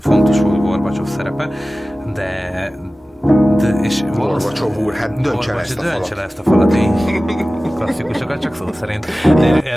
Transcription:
upright piano
0.05 C#2 E3 G#3
0.10 B3 D#4
3.23 C#2 E3 G#3
3.28 B3 D#4
6.46 E2 F#3 G3 A#3
6.50 B3 D#4
6.55 G#3
9.24 D#2 F#3 A#3
9.29 B3 D#4

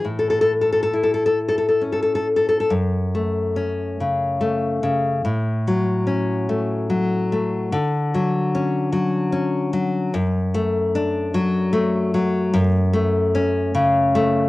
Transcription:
nylon-string guitar
0.05 A2
0.19 A4
0.30 A4
0.41 A4
0.61 A4
0.73 A4
0.83 A4
0.94 E4
1.04 A4
1.14 A4
1.26 A4
1.49 A4
1.58 A4
1.69 A4
1.81 C#4
1.93 A4
2.03 A4
2.15 A4
2.36 A4
2.49 A4
2.60 A4
2.70 F#2
3.15 A3
3.56 C#4
4.00 C#3
4.41 A3
4.83 C#3
5.25 A2
5.68 F#3
6.07 C#4
6.49 A3
6.90 F#3
7.32 A3
7.72 D3
8.15 F#3
8.55 C#4
8.93 F#3
9.32 C#4
9.73 F#3
10.14 F#2
10.54 A3
10.95 D4
11.34 F#3
11.73 A3
12.14 F#3
12.54 F#2
12.94 A3
13.35 C#4
13.75 C#3
14.15 A3

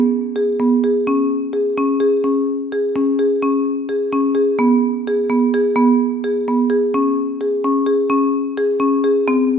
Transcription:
marimba
Already playing: B3
0.36 G#4
0.59 B3
0.84 G#4
1.07 C#4
1.53 G#4
1.77 C#4
2.00 G#4
2.24 C#4
2.72 G#4
2.96 C#4
3.19 G#4
3.42 C#4
3.89 G#4
4.13 C#4
4.35 G#4
4.59 B3
5.07 G#4
5.30 B3
5.54 G#4
5.76 B3
6.24 G#4
6.48 B3
6.70 G#4
6.94 C#4
7.41 G#4
7.64 C#4
7.86 G#4
8.10 C#4
8.57 G#4
8.80 C#4
9.04 G#4
9.28 C4

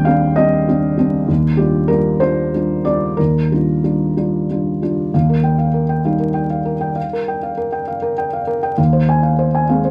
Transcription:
felt piano
Already playing: D#2 G3 C4 D4 G5
0.05 G3 C4 D4 F5
0.36 G3 C4 D4 D#5
0.68 G3 C4 D4
0.97 G3 C4 D4
1.28 D#2
1.57 G3 D4 F4 G4
1.88 G3 D4 F4 A#4
2.20 G3 D4 F4 C5
2.54 G3 D4 F4
2.85 G3 D4 F4 D5
3.17 D#2 A#4
3.52 G3 D4 F4
3.84 G3 D4 F4
4.17 G3 D4 F4
4.51 G3 D4 F4
4.82 G3 D4 F4
5.14 D#2 F5
5.30 A#4
5.44 G5
5.58 F5
5.74 A#4
5.89 G5
6.05 G3 D#4 F5
6.20 A#4
6.34 G5
6.50 F5
6.65 A#4
6.81 G5
6.96 F5
7.13 A#4
7.28 G5
7.43 F5
7.57 A#4
7.72 G5
7.88 F5
8.02 A#4
8.18 G5
8.33 F5
8.47 A#4
8.63 G5
8.78 D#2 F5
8.93 C5
9.09 G#5
9.23 F5
9.39 C5
9.55 G#5
9.69 G#3 C4 F5
9.85 C5

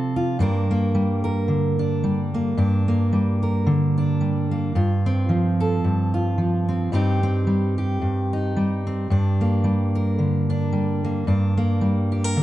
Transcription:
steel-string acoustic guitar
Already playing: C3 F3 C4 F4 A4
0.16 F4
0.39 G2 G3 A#3 D4 A#4
0.71 A#3
0.95 G3
1.24 A#4
1.48 D3
1.79 D4
2.04 G3
2.34 A#3
2.57 G2 D4
2.88 A#3
3.13 G3
3.43 A#4
3.66 D3
3.98 D4
4.21 G3
4.51 A#3
4.75 G2 F4
5.06 C4
5.29 F3
5.60 A4
5.84 G2
6.14 F4
6.38 F3
6.69 C4
6.92 G2 G3 C4 D#4 G4
7.23 C4
7.47 G3
7.78 G4
8.01 G2
8.33 D#4
8.56 G3
8.87 C4
9.10 G2 D4
9.41 A#3
9.64 G3
9.95 A#4
10.19 D3
10.50 D4
10.72 G3
11.04 A#3
11.27 G2 D4
11.57 A#3
11.81 G3
12.12 G4
12.24 A#4
12.36 D3

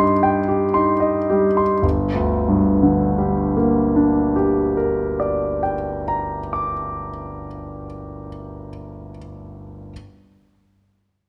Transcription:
grand piano
Already playing: G2 D#4 G4 D#5
0.00 C6
0.23 G5
0.48 G4
0.74 D#4 C6
1.00 D#5
1.30 G3 G4
1.57 C6
1.82 G1
2.14 D2
2.48 G2
2.83 D3
3.18 G3
3.57 A#3
3.96 D4
4.36 G4
4.77 A#4
5.20 D5
5.63 G5
6.08 A#5
6.53 D6

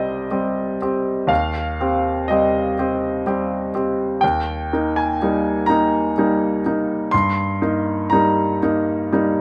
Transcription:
grand piano
Already playing: C2 G3 C4 G4 C5 D5 D#5
0.31 G3 C4 G4
0.82 C4 G4
1.27 D#2 F5
1.80 C4 G4
2.28 G3 C4 G4 D#5
2.79 C4 G4
3.26 G3 C4 G4
3.75 C4 G4
4.21 D#2 G5
4.73 A#3 D#4
4.96 G#5
5.22 G3 A#3 D#4
5.66 A#3 D#4 A#5
6.18 G3 A#3 D#4
6.66 A#3 D#4
7.11 G2 C6
7.62 A#3 D#4
8.10 G3 A#3 D#4 A#5
8.63 A#3 D#4
9.12 G3 A#3 D#4

